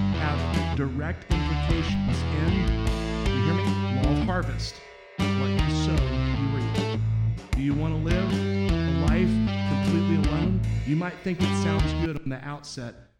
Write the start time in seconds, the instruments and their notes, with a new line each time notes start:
Already playing: picked electric bass G1, distorted electric guitar G2 G3
0.13 picked electric bass E1, distorted electric guitar E2 E3
0.37 snare
0.52 picked electric bass E2, distorted electric guitar E3 E4, snare, crash
0.72 picked electric bass E1, distorted electric guitar E2
1.30 picked electric bass D2, distorted electric guitar D3 D4, kick, crash
1.69 picked electric bass E1, distorted electric guitar E2 E3, kick
1.88 picked electric bass G1, distorted electric guitar G2 G3
2.08 picked electric bass E1, distorted electric guitar E2 E3, snare
2.48 picked electric bass A1, distorted electric guitar A2 A3, mid tom
2.68 kick
2.86 picked electric bass A1, distorted electric guitar A2 A3, kick, crash
3.25 picked electric bass G2, distorted electric guitar G3 G4, kick
3.48 snare
3.64 snare, crash
4.03 picked electric bass D2, distorted electric guitar D3 D4, kick
4.22 picked electric bass A1, distorted electric guitar A2
4.26 snare
4.42 crash
5.19 picked electric bass G2, distorted electric guitar G3 G4, snare, crash
5.58 picked electric bass D#2, distorted electric guitar D#3 D#4, kick
5.96 picked electric bass C2, distorted electric guitar C3 C4, kick, crash
6.35 picked electric bass A1, distorted electric guitar A2 A3
6.59 snare
6.74 picked electric bass A2, distorted electric guitar A3 A4, snare, crash
6.94 picked electric bass A1, distorted electric guitar A2
7.36 snare
7.53 kick, crash
7.71 picked electric bass A1, distorted electric guitar A2
8.09 picked electric bass A1, distorted electric guitar A2 A3, kick
8.30 picked electric bass G2, distorted electric guitar G3 G4, snare, crash
8.68 picked electric bass E2, distorted electric guitar E3 E4, kick
9.07 picked electric bass A1, distorted electric guitar A2 A3, kick, crash
9.46 picked electric bass G2, distorted electric guitar G3 G4
9.69 snare
9.85 snare, crash
10.23 picked electric bass D2, distorted electric guitar D3 D4, kick
10.43 picked electric bass A1, distorted electric guitar A2
10.63 crash
11.40 picked electric bass G2, distorted electric guitar G3 G4, snare, crash
11.78 picked electric bass D#2, distorted electric guitar D#3 D#4, kick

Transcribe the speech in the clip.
have direct implications in, you hear me? Law of harvest. What you sow, you reap. Do you want to live a life completely alone? You might think it sounds good on the outset,